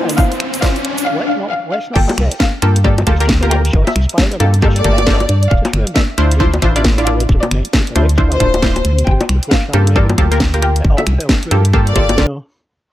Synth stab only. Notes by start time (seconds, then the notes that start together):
Already playing: D4 E4 F4 C5
0.18 D4 E4 F4 C5
0.62 D4 E4 F4 C5
1.96 A#3 F4 G4 A4
2.62 A#3 F4 G4 A4
2.84 A#3 F4 G4 A4
3.07 A#3 F4 G4 A4
3.20 A#3 F4 G4 A#4
3.43 A#3 F4 G4 A#4
3.51 A#3 F4 G4 A#4
4.40 A#3 F4 G4 A4
4.62 A#3 F4 G4 A4
4.84 A#3 F4 G4 A4
5.07 A#3 F4 G4 A4
6.18 D4 E4 F4 C5
6.40 D4 E4 F4 C5
6.62 D4 E4 F4 C5
6.76 D4 E4 F4 D5
6.98 D4 E4 F4 D5
7.06 D4 E4 F4 D5
7.95 D4 E4 F4 C5
8.18 D4 E4 F4 C5
8.40 D4 E4 F4 C5
8.62 D4 E4 F4 C5
9.73 A#3 F4 G4 A4
9.96 A#3 F4 G4 A4
10.18 A#3 F4 G4 A4
10.31 A#3 F4 G4 A#4
10.54 A#3 F4 G4 A#4
10.62 A#3 F4 G4 A#4
11.51 A#3 F4 G4 A4
11.73 A#3 F4 G4 A4
11.96 A#3 F4 G4 A4
12.18 A#3 F4 G4 A4